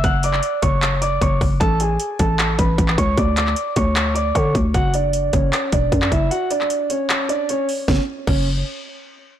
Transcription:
<<
  \new Staff \with { instrumentName = "Grand piano" } { \time 4/4 \key fis \minor \tempo 4 = 153 <fis'' fis'''>8 <d'' d'''>4 <cis'' cis'''>4 <d'' d'''>8 <cis'' cis'''>8 r8 | <a' a''>8 <gis' gis''>4 <a' a''>4 <b' b''>4 <cis'' cis'''>8 | <d'' d'''>8 <d'' d'''>4 <cis'' cis'''>4 <d'' d'''>8 <cis'' cis'''>8 r8 | <fis' fis''>8 <d' d''>4 <cis' cis''>4 <d' d''>4 <e' e''>8 |
<fis' fis''>8 <d' d''>4 <cis' cis''>4 <d' d''>8 <cis' cis''>8 r8 | cis'8 r8 cis'8 r2 r8 | }
  \new Staff \with { instrumentName = "808-style bass" } { \clef bass \time 4/4 \key fis \minor fis,,4 r8 fis,,4. fis,,8 fis,,8 | a,,4 r8 a,,4 a,,8 a,,8 cis,8 | d,4 r8 d,4. d8 d,8 | fis,,4. fis,,8 r8 e,,8 fis,8 fis,,8 |
r1 | fis,,8 r8 fis,,4 r2 | }
  \new DrumStaff \with { instrumentName = "Drums" } \drummode { \time 4/4 <hh bd>8 hh16 hc16 hh8 <hh bd>8 <hc hh>8 hh8 <hh bd>8 <hho bd>8 | <hh bd>8 hh8 hh8 <hh bd>8 <hc hh>8 <hh bd>8 <hh bd>16 hc16 <hh bd>8 | <hh bd>8 <hc hh>16 hc16 hh8 <hh bd>8 <hc hh>8 hh8 <hh bd>8 <hh bd>8 | <hh bd>8 hh8 hh8 <hh bd>8 <hc hh>8 <hh bd>8 <hh bd>16 hc16 <hh bd>8 |
hh8 hh16 hc16 hh8 hh8 <hc hh>8 hh8 hh8 hho8 | <bd sn>4 <cymc bd>4 r4 r4 | }
>>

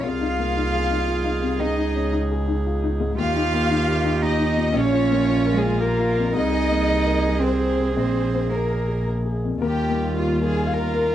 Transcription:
<<
  \new Staff \with { instrumentName = "Violin section" } { \time 3/4 \key ees \mixolydian \tempo 4 = 114 f''2. | ees''4 r2 | f''2 ees''4 | des''4. aes'8 bes'4 |
ees''2 c''4 | c''4 bes'4 r4 | g'4 f'8 aes'8 bes'4 | }
  \new Staff \with { instrumentName = "Viola" } { \time 3/4 \key ees \mixolydian aes'2.~ | aes'2. | g'2. | f'2. |
aes'2.~ | aes'2~ aes'8 r8 | f'2. | }
  \new Staff \with { instrumentName = "Upright piano" } { \time 3/4 \key ees \mixolydian << { r2. | r2. | r2. | r2. |
r2. | r2. | bes'2 f''4 | } \\ { \tuplet 3/2 { c,8 ees'8 bes8 ees'8 aes'8 ees'8 f'8 ees'8 c8 } | \tuplet 3/2 { des,8 ees'8 des'8 ees'8 aes'8 ees'8 f'8 ees'8 aes,8 } | \tuplet 3/2 { ees,8 ees'8 bes8 ees'8 g'8 ees'8 f'8 ees'8 bes,8 } | \tuplet 3/2 { bes,,8 f'8 bes8 f'8 bes'8 f'8 g'8 f'8 f,8 } |
\tuplet 3/2 { c,8 aes'8 bes8 aes'8 bes'8 aes'8 bes'8 aes'8 c8 } | \tuplet 3/2 { bes,,8 aes'8 bes8 aes'8 bes'8 aes'8 bes'8 aes'8 f,8 } | ees,8 bes8 g'8 bes'4 bes'8 | } >> }
  \new Staff \with { instrumentName = "Cello" } { \time 3/4 \key ees \mixolydian f'2. | ees'4 r2 | f'2 ees'4 | des'4. aes8 bes4 |
ees'2 c'4 | c'4 bes4 r4 | g2. | }
  \new Staff \with { instrumentName = "Double bass" } { \clef bass \time 3/4 \key ees \mixolydian c,2. | des,2. | ees,2. | bes,,2. |
c,2. | bes,,2. | ees,2. | }
>>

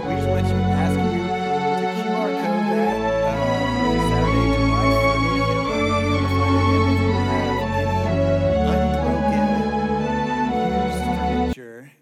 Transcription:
<<
  \new Staff \with { instrumentName = "Violin section" } { \time 3/4 \key fis \minor \tempo 4 = 63 fis''2~ fis''8 gis''8 | \key a \major a''8 b''4 cis'''4. | d'''8 cis'''4 b''8 a''8 e''8 | fis''8 gis''4 a''8 fis''4 | }
  \new Staff \with { instrumentName = "Violin section" } { \time 3/4 \key fis \minor cis''8 b'8 a'2 | \key a \major cis''4 b'8 a'8 cis''8 b'8 | a'2 cis''4~ | cis''4 b'8 a'8 b'8 a'8 | }
  \new Staff \with { instrumentName = "Viola section" } { \time 3/4 \key fis \minor << { a'2. | \key a \major a'8 cis''8 a'8 cis''8 a'8 cis''8 | a'8 fis'8 a'8 fis'8 a'8 fis'8 | a'8 b'8 a'8 b'8 a'8 b'8 | } \\ { cis16 fis16 a16 cis'16 a16 fis16 cis16 fis16 a16 cis'16 a16 fis16 | e'8 cis'8 e'8 cis'8 e'8 cis'8 | a8 cis'8 a8 cis'8 a8 cis'8 | a8 b8 a8 b8 a8 b8 | } >> }
  \new Staff \with { instrumentName = "Cello section" } { \time 3/4 \key fis \minor fis2~ fis8 gis8 | \key a \major a8 b4 cis'4. | d'8 cis'4 b8 a8 e8 | fis8 gis4 a8 fis4 | }
  \new Staff \with { instrumentName = "Double bass section" } { \clef bass \time 3/4 \key fis \minor fis,,4 r2 | \key a \major a,,2. | fis,,2. | d,2. | }
>>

